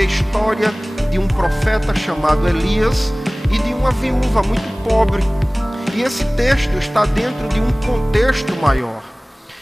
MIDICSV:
0, 0, Header, 1, 4, 480
1, 0, Start_track
1, 0, Key_signature, -1, "minor"
1, 0, Tempo, 652174
1, 958, Time_signature, 4, 2, 24, 8
1, 6465, End_track
2, 0, Start_track
2, 0, Title_t, "Grand piano"
2, 0, Program_c, 0, 0
2, 0, Control_c, 0, 64, 127
2, 0, Note_on_c, 0, 43, 76
2, 0, Note_on_c, 0, 55, 93
2, 238, Note_on_c, 0, 58, 78
2, 715, Note_off_c, 0, 43, 0
2, 717, Note_on_c, 0, 62, 84
2, 718, Note_off_c, 0, 58, 0
2, 720, Note_off_c, 0, 55, 0
2, 727, Control_c, 0, 64, 0
2, 838, Control_c, 0, 64, 127
2, 964, Note_on_c, 0, 50, 85
2, 1426, Note_off_c, 0, 50, 0
2, 1437, Note_on_c, 0, 50, 74
2, 1675, Note_on_c, 0, 57, 99
2, 1906, Note_off_c, 0, 50, 0
2, 1918, Note_off_c, 0, 62, 0
2, 1918, Note_on_c, 0, 50, 71
2, 2157, Note_on_c, 0, 60, 78
2, 2638, Note_on_c, 0, 62, 88
2, 2875, Note_on_c, 0, 43, 88
2, 2877, Note_off_c, 0, 57, 0
2, 2878, Note_off_c, 0, 50, 0
2, 2878, Note_off_c, 0, 60, 0
2, 2878, Note_off_c, 0, 62, 0
2, 2886, Control_c, 0, 64, 0
2, 3027, Control_c, 0, 64, 127
2, 3352, Note_off_c, 0, 43, 0
2, 3363, Note_on_c, 0, 43, 75
2, 3602, Note_on_c, 0, 55, 94
2, 3822, Note_off_c, 0, 43, 0
2, 3833, Note_on_c, 0, 43, 76
2, 4081, Note_on_c, 0, 58, 76
2, 4555, Note_off_c, 0, 43, 0
2, 4559, Note_on_c, 0, 62, 87
2, 4560, Note_off_c, 0, 55, 0
2, 4560, Note_off_c, 0, 58, 0
2, 4568, Control_c, 0, 64, 0
2, 4686, Control_c, 0, 64, 127
2, 4805, Note_on_c, 0, 50, 81
2, 5267, Note_off_c, 0, 50, 0
2, 5278, Note_on_c, 0, 50, 75
2, 5515, Note_on_c, 0, 57, 101
2, 5747, Note_off_c, 0, 50, 0
2, 5759, Note_off_c, 0, 62, 0
2, 5759, Note_on_c, 0, 50, 74
2, 5998, Note_on_c, 0, 60, 81
2, 6465, Note_off_c, 0, 50, 0
2, 6465, Note_off_c, 0, 57, 0
2, 6465, Note_off_c, 0, 60, 0
2, 6465, End_track
3, 0, Start_track
3, 0, Title_t, "Sub bass"
3, 0, Program_c, 1, 38
3, 2, Note_on_c, 1, 31, 102
3, 217, Note_off_c, 1, 31, 0
3, 722, Note_on_c, 1, 26, 103
3, 1171, Note_off_c, 1, 26, 0
3, 1347, Note_on_c, 1, 29, 93
3, 1431, Note_off_c, 1, 29, 0
3, 1587, Note_on_c, 1, 29, 49
3, 1624, Note_off_c, 1, 29, 0
3, 1682, Note_on_c, 1, 29, 101
3, 1897, Note_off_c, 1, 29, 0
3, 1922, Note_on_c, 1, 26, 108
3, 2137, Note_off_c, 1, 26, 0
3, 2785, Note_on_c, 1, 30, 96
3, 2870, Note_off_c, 1, 30, 0
3, 2877, Note_on_c, 1, 31, 113
3, 3233, Note_off_c, 1, 31, 0
3, 3267, Note_on_c, 1, 29, 91
3, 3351, Note_off_c, 1, 29, 0
3, 3507, Note_on_c, 1, 33, 48
3, 3544, Note_off_c, 1, 33, 0
3, 3601, Note_on_c, 1, 33, 88
3, 3841, Note_on_c, 1, 31, 102
3, 3852, Note_off_c, 1, 33, 0
3, 4056, Note_off_c, 1, 31, 0
3, 4562, Note_on_c, 1, 26, 110
3, 5011, Note_off_c, 1, 26, 0
3, 5186, Note_on_c, 1, 29, 92
3, 5271, Note_off_c, 1, 29, 0
3, 5427, Note_on_c, 1, 29, 50
3, 5464, Note_off_c, 1, 29, 0
3, 5522, Note_on_c, 1, 29, 99
3, 5737, Note_off_c, 1, 29, 0
3, 5762, Note_on_c, 1, 26, 110
3, 5977, Note_off_c, 1, 26, 0
3, 6465, End_track
4, 0, Start_track
4, 0, Title_t, "Drums"
4, 149, Note_on_c, 9, 36, 101
4, 223, Note_off_c, 9, 36, 0
4, 244, Note_on_c, 9, 42, 84
4, 318, Note_off_c, 9, 42, 0
4, 478, Note_on_c, 9, 42, 88
4, 484, Note_on_c, 9, 38, 109
4, 551, Note_off_c, 9, 42, 0
4, 558, Note_off_c, 9, 38, 0
4, 615, Note_on_c, 9, 42, 53
4, 688, Note_off_c, 9, 42, 0
4, 721, Note_on_c, 9, 42, 75
4, 794, Note_off_c, 9, 42, 0
4, 955, Note_on_c, 9, 42, 93
4, 956, Note_on_c, 9, 36, 115
4, 1029, Note_off_c, 9, 36, 0
4, 1029, Note_off_c, 9, 42, 0
4, 1190, Note_on_c, 9, 42, 79
4, 1196, Note_on_c, 9, 36, 106
4, 1264, Note_off_c, 9, 42, 0
4, 1269, Note_off_c, 9, 36, 0
4, 1342, Note_on_c, 9, 42, 61
4, 1416, Note_off_c, 9, 42, 0
4, 1440, Note_on_c, 9, 42, 90
4, 1443, Note_on_c, 9, 38, 117
4, 1514, Note_off_c, 9, 42, 0
4, 1516, Note_off_c, 9, 38, 0
4, 1684, Note_on_c, 9, 42, 68
4, 1758, Note_off_c, 9, 42, 0
4, 1823, Note_on_c, 9, 36, 98
4, 1829, Note_on_c, 9, 42, 56
4, 1897, Note_off_c, 9, 36, 0
4, 1902, Note_off_c, 9, 42, 0
4, 1915, Note_on_c, 9, 42, 83
4, 1989, Note_off_c, 9, 42, 0
4, 2150, Note_on_c, 9, 36, 85
4, 2163, Note_on_c, 9, 42, 87
4, 2223, Note_off_c, 9, 36, 0
4, 2236, Note_off_c, 9, 42, 0
4, 2398, Note_on_c, 9, 42, 88
4, 2404, Note_on_c, 9, 38, 112
4, 2471, Note_off_c, 9, 42, 0
4, 2477, Note_off_c, 9, 38, 0
4, 2535, Note_on_c, 9, 36, 101
4, 2609, Note_off_c, 9, 36, 0
4, 2640, Note_on_c, 9, 42, 73
4, 2713, Note_off_c, 9, 42, 0
4, 2875, Note_on_c, 9, 36, 111
4, 2875, Note_on_c, 9, 42, 93
4, 2949, Note_off_c, 9, 36, 0
4, 2949, Note_off_c, 9, 42, 0
4, 3110, Note_on_c, 9, 42, 79
4, 3184, Note_off_c, 9, 42, 0
4, 3263, Note_on_c, 9, 42, 58
4, 3336, Note_off_c, 9, 42, 0
4, 3360, Note_on_c, 9, 42, 92
4, 3362, Note_on_c, 9, 38, 121
4, 3433, Note_off_c, 9, 42, 0
4, 3436, Note_off_c, 9, 38, 0
4, 3604, Note_on_c, 9, 42, 67
4, 3677, Note_off_c, 9, 42, 0
4, 3743, Note_on_c, 9, 36, 97
4, 3816, Note_off_c, 9, 36, 0
4, 3836, Note_on_c, 9, 42, 82
4, 3910, Note_off_c, 9, 42, 0
4, 3989, Note_on_c, 9, 36, 100
4, 4063, Note_off_c, 9, 36, 0
4, 4083, Note_on_c, 9, 42, 88
4, 4157, Note_off_c, 9, 42, 0
4, 4317, Note_on_c, 9, 42, 84
4, 4323, Note_on_c, 9, 38, 111
4, 4391, Note_off_c, 9, 42, 0
4, 4397, Note_off_c, 9, 38, 0
4, 4454, Note_on_c, 9, 42, 56
4, 4528, Note_off_c, 9, 42, 0
4, 4561, Note_on_c, 9, 42, 70
4, 4634, Note_off_c, 9, 42, 0
4, 4795, Note_on_c, 9, 42, 94
4, 4796, Note_on_c, 9, 36, 109
4, 4869, Note_off_c, 9, 36, 0
4, 4869, Note_off_c, 9, 42, 0
4, 5030, Note_on_c, 9, 42, 81
4, 5104, Note_off_c, 9, 42, 0
4, 5182, Note_on_c, 9, 42, 61
4, 5256, Note_off_c, 9, 42, 0
4, 5280, Note_on_c, 9, 42, 90
4, 5282, Note_on_c, 9, 38, 121
4, 5354, Note_off_c, 9, 42, 0
4, 5356, Note_off_c, 9, 38, 0
4, 5524, Note_on_c, 9, 42, 65
4, 5598, Note_off_c, 9, 42, 0
4, 5663, Note_on_c, 9, 36, 99
4, 5737, Note_off_c, 9, 36, 0
4, 5756, Note_on_c, 9, 42, 86
4, 5829, Note_off_c, 9, 42, 0
4, 5990, Note_on_c, 9, 36, 89
4, 6003, Note_on_c, 9, 42, 85
4, 6064, Note_off_c, 9, 36, 0
4, 6077, Note_off_c, 9, 42, 0
4, 6238, Note_on_c, 9, 42, 86
4, 6244, Note_on_c, 9, 38, 110
4, 6312, Note_off_c, 9, 42, 0
4, 6318, Note_off_c, 9, 38, 0
4, 6375, Note_on_c, 9, 42, 56
4, 6376, Note_on_c, 9, 36, 102
4, 6448, Note_off_c, 9, 42, 0
4, 6450, Note_off_c, 9, 36, 0
4, 6465, End_track
0, 0, End_of_file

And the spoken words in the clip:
a história de um profeta chamado Elias e de uma viúva muito pobre e esse texto está dentro de um contexto maior.